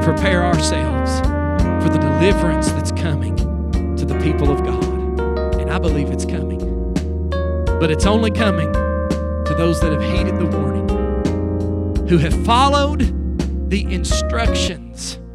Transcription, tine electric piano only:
0.00 1.58 D#3 medium
0.00 1.55 G#3 medium
0.00 1.57 C4 medium
0.00 1.62 G4 medium
1.56 3.68 F3 medium
1.56 3.69 G#3 medium
1.61 3.70 C4 medium
1.61 3.72 D#4 medium
1.65 3.73 F4 medium
3.74 4.77 F#3 soft
3.74 4.78 C#4 soft
3.74 4.28 F4 medium
4.11 4.27 F#4 medium
4.29 4.47 F4 medium
4.47 5.14 F#4 medium
5.19 5.36 A#4 medium
5.37 5.69 D#5 medium
5.89 6.36 F#3 medium
5.89 6.37 C#4 soft
5.89 6.37 F4 medium
7.32 7.65 C#5 loud
7.68 8.04 A#4 loud
8.03 8.50 G3 medium
8.03 8.51 G#3 soft
8.03 8.51 D#4 medium
8.03 8.36 C5 medium
8.39 8.72 D5 loud
8.75 9.48 C5 medium
9.46 9.83 D5 medium
9.82 10.14 G3 soft
9.82 10.14 G#3 soft
9.82 10.14 D#4 medium
9.82 10.55 C5 loud
10.18 10.65 G3 medium
10.18 10.65 G#3 soft
10.18 10.66 D#4 medium
10.53 10.86 G4 medium
10.89 11.05 G#4 medium
11.25 12.99 D#4 medium
12.32 12.79 F#3 soft
12.32 12.80 C#4 soft
12.32 12.80 F4 medium
14.11 14.44 D#5 loud
14.47 14.68 F#3 soft
14.47 14.68 C#4 soft
14.47 14.68 F4 medium
14.47 14.68 C#5 medium

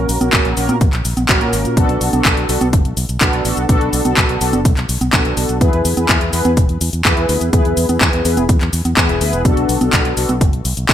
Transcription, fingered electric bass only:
0.09 0.19 A#1 medium
0.21 0.31 A#1 medium
0.33 0.43 A#1 loud
0.45 0.55 A#1 medium
0.57 0.67 A#1 medium
0.69 0.79 A#2 medium
0.81 0.91 A#1 loud
0.93 1.03 A#1 medium
1.05 1.15 A#1 medium
1.17 1.27 A#1 medium
1.29 1.39 A#1 loud
1.41 1.51 A#2 medium
1.53 1.63 G#1 medium
1.65 1.75 A#2 medium
1.77 1.87 B1 loud
1.89 1.99 B1 medium
2.01 2.11 B1 medium
2.13 2.23 B1 medium
2.25 2.35 B1 loud
2.37 2.47 B1 medium
2.49 2.59 B1 medium
2.61 2.71 B1 medium
2.73 2.83 F#1 loud
2.85 2.95 B1 medium
2.97 3.07 B1 medium
3.09 3.19 B1 medium
3.21 3.31 B1 loud
3.33 3.43 B1 medium
3.45 3.55 A1 loud
3.57 3.67 B1 medium
3.69 3.79 B1 loud
3.81 3.91 B1 medium
3.93 4.03 B1 medium
4.05 4.15 B1 medium
4.17 4.27 B1 loud
4.29 4.39 B1 medium
4.41 4.51 B1 medium
4.53 4.63 F#1 medium
4.65 4.75 B1 loud
4.77 4.87 B1 medium
4.89 4.99 B1 medium
5.01 5.11 B1 medium
5.13 5.23 B1 loud
5.25 5.35 B1 medium
5.37 5.47 B1 medium
5.49 5.59 B1 medium
5.61 5.71 E2 loud
5.73 5.83 E2 medium
5.85 5.95 E2 loud
5.97 6.07 E2 medium
6.09 6.19 E2 loud
6.21 6.31 E2 medium
6.33 6.43 E2 medium
6.45 6.55 E2 medium
6.57 6.67 E1 loud
6.69 6.79 E2 medium
6.81 6.91 E2 medium
6.93 7.03 E2 medium
7.05 7.15 E2 loud
7.17 7.27 E2 medium
7.29 7.39 D2 loud
7.41 7.51 E2 medium
7.53 7.63 E2 loud
7.65 7.75 E2 medium
7.77 7.87 E2 medium
7.89 7.99 E2 medium
8.01 8.11 E2 loud
8.13 8.23 E2 medium
8.25 8.35 E2 medium
8.37 8.47 E1 medium
8.49 8.59 E2 loud
8.61 8.71 E2 medium
8.73 8.83 E2 medium
8.85 8.95 E2 medium
8.97 9.07 E2 loud
9.09 9.19 E1 medium
9.21 9.31 D2 medium
9.33 9.43 E1 medium
9.45 9.55 B1 loud
9.57 9.67 B1 medium
9.69 9.79 B1 loud
9.81 9.91 B1 medium
9.93 10.03 B1 loud
10.05 10.15 B1 medium
10.17 10.27 B1 medium
10.29 10.39 B1 medium
10.41 10.51 F#1 loud
10.53 10.63 B1 medium
10.65 10.75 B1 medium
10.77 10.87 B1 medium
10.89 10.94 B1 loud

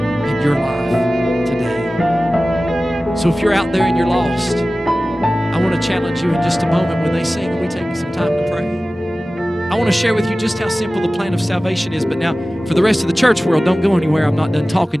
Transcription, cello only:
0.00 0.25 D4 medium
0.23 0.59 E4 medium
0.57 1.66 F4 medium
1.65 2.00 E4 medium
1.99 2.33 D4 medium
2.34 2.69 E4 medium
2.68 3.04 G#4 medium
3.05 3.42 G#3 medium
3.41 3.80 C4 medium
3.78 4.15 B3 medium
4.13 4.51 G#4 medium
4.49 4.88 E4 medium
4.86 5.21 D4 medium
5.22 5.95 E4 medium
5.94 6.31 C4 medium
6.29 6.68 D4 soft
6.67 7.41 E4 medium
7.43 7.81 D4 soft
7.80 8.21 E4 soft
8.19 8.90 F4 soft
8.97 9.39 F4 soft
9.37 9.77 A4 soft
9.75 10.15 B4 medium
10.13 10.51 A4 soft
10.52 10.92 A4 soft
10.90 11.27 G#4 soft
11.27 11.64 G3 soft
11.63 12.74 A3 soft
12.72 13.09 G3 soft
13.07 13.45 E3 soft
13.44 13.78 A3 soft
13.79 14.17 G3 soft
14.15 14.55 F3 soft
14.53 14.84 A3 soft

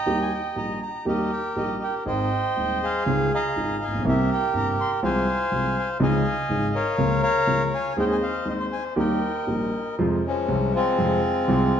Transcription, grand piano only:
0.06 0.28 D#2 medium
0.06 0.28 D#3 medium
0.06 0.28 G3 medium
0.06 0.28 A#3 medium
0.06 0.28 G4 medium
0.55 0.77 A#1 soft
0.55 0.77 A#2 medium
0.55 0.77 D#3 soft
0.55 0.77 G3 soft
0.55 0.77 A#3 soft
0.55 0.77 G4 soft
1.05 1.27 D#2 medium
1.05 1.27 D#3 medium
1.05 1.27 G3 medium
1.05 1.27 A#3 medium
1.05 1.27 G4 medium
1.56 1.78 A#1 soft
1.56 1.77 A#2 medium
1.56 1.77 D#3 soft
1.56 1.77 G3 soft
1.56 1.77 A#3 soft
1.56 1.78 G4 soft
2.06 2.28 G#1 medium
2.06 2.28 G#2 medium
2.06 2.28 D#3 medium
2.06 2.28 G#3 medium
2.06 2.28 C4 medium
2.06 2.28 G#4 medium
2.56 2.78 D#1 soft
2.56 2.78 D#2 soft
2.56 2.78 D#3 soft
2.56 2.78 G#3 soft
2.56 2.78 C4 soft
2.56 2.78 G#4 soft
3.06 3.28 C#2 medium
3.06 3.28 C#3 medium
3.06 3.28 D#3 medium
3.06 3.28 G#3 medium
3.06 3.28 C#4 medium
3.06 3.28 F4 medium
3.56 3.77 G#1 medium
3.56 3.77 G#2 medium
3.56 3.77 D#3 soft
3.56 3.77 G#3 soft
3.56 3.77 C#4 soft
3.56 3.77 F4 medium
3.88 3.93 A1 medium
3.94 4.00 A#1 medium
3.98 4.05 B1 medium
4.05 4.26 C2 medium
4.05 4.26 C3 medium
4.05 4.26 G3 medium
4.05 4.26 A#3 medium
4.05 4.26 E4 medium
4.53 4.75 G1 medium
4.53 4.74 G2 medium
4.53 4.74 C3 soft
4.53 4.74 G3 soft
4.53 4.74 A#3 soft
4.53 4.75 E4 medium
5.03 5.24 C2 medium
5.03 5.24 C3 medium
5.03 5.24 F3 medium
5.03 5.24 G#3 medium
5.03 5.24 F4 medium
5.51 5.73 C2 medium
5.51 5.72 C3 medium
5.51 5.72 F3 soft
5.51 5.73 G#3 soft
5.51 5.73 F4 medium
6.00 6.21 C#2 loud
6.00 6.21 C#3 medium
6.00 6.21 F3 medium
6.00 6.21 G#3 medium
6.00 6.21 D#4 medium
6.49 6.70 G#1 medium
6.49 6.70 G#2 medium
6.49 6.70 C#3 soft
6.49 6.70 F3 soft
6.49 6.70 G#3 soft
6.49 6.70 D#4 soft
6.98 7.19 C#2 medium
6.98 7.19 C#3 medium
6.98 7.19 F3 medium
6.98 7.19 A#3 medium
6.98 7.19 F4 medium
7.47 7.68 C#2 medium
7.47 7.68 C#3 medium
7.47 7.68 F3 soft
7.47 7.68 A#3 soft
7.47 7.68 F4 medium
7.97 8.18 D#2 medium
7.97 8.18 D#3 medium
7.97 8.18 G#3 medium
7.97 8.18 C4 medium
7.97 8.18 G#4 medium
8.45 8.67 D#2 medium
8.45 8.67 D#3 medium
8.45 8.67 G#3 soft
8.45 8.67 C4 soft
8.45 8.67 G#4 medium
8.96 9.18 D#2 medium
8.96 9.18 D#3 loud
8.96 9.18 G3 medium
8.96 9.18 A#3 medium
8.96 9.18 G4 medium
9.47 9.69 A#1 medium
9.47 9.69 A#2 medium
9.47 9.69 D#3 medium
9.47 9.69 G3 soft
9.47 9.69 A#3 soft
9.47 9.69 G4 medium
9.98 10.20 F2 medium
9.98 10.20 C3 medium
9.98 10.20 F3 loud
9.98 10.20 G#3 medium
9.98 10.20 F4 medium
10.48 10.70 C2 medium
10.48 10.70 C3 medium
10.48 10.70 F3 medium
10.48 10.70 G#3 medium
10.48 10.70 F4 medium
10.98 11.20 F2 medium
10.98 11.20 C3 medium
10.98 11.20 F3 medium
10.98 11.20 G#3 medium
10.98 11.20 F4 medium
11.48 11.69 C2 medium
11.48 11.69 C3 loud
11.48 11.69 F3 medium
11.48 11.70 G#3 medium
11.48 11.70 F4 medium

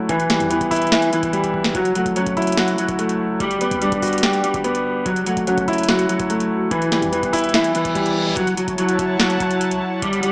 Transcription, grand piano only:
0.00 0.11 F#3 medium
0.00 0.11 A3 medium
0.00 0.12 C#4 medium
0.00 0.11 E4 medium
0.00 0.11 F#4 medium
0.09 1.12 E3 loud
0.30 1.31 G3 medium
0.50 1.54 B3 medium
0.71 1.74 E4 loud
0.92 1.75 E5 medium
1.13 1.75 E3 medium
1.33 1.75 G3 medium
1.75 2.77 F#3 medium
1.96 2.97 A3 medium
2.16 3.20 C#4 medium
2.37 3.40 E4 medium
2.57 3.40 F#4 medium
2.79 3.41 F#3 medium
2.99 3.40 A3 medium
3.41 4.42 G3 medium
3.61 4.63 B3 medium
3.82 4.85 D4 medium
4.02 5.06 F#4 medium
4.23 5.06 G4 medium
4.44 5.06 G3 medium
4.64 5.06 B3 medium
5.06 6.08 F#3 medium
5.27 6.28 A3 medium
5.47 6.51 C#4 medium
5.68 6.71 E4 medium
5.89 6.71 F#4 medium
6.09 6.71 F#3 medium
6.30 6.71 A3 medium
6.71 7.74 E3 loud
6.91 7.93 G3 medium
7.12 8.16 B3 medium
7.33 8.37 E4 loud
7.54 8.37 E5 medium
7.75 8.37 E3 medium
7.95 8.37 G3 medium

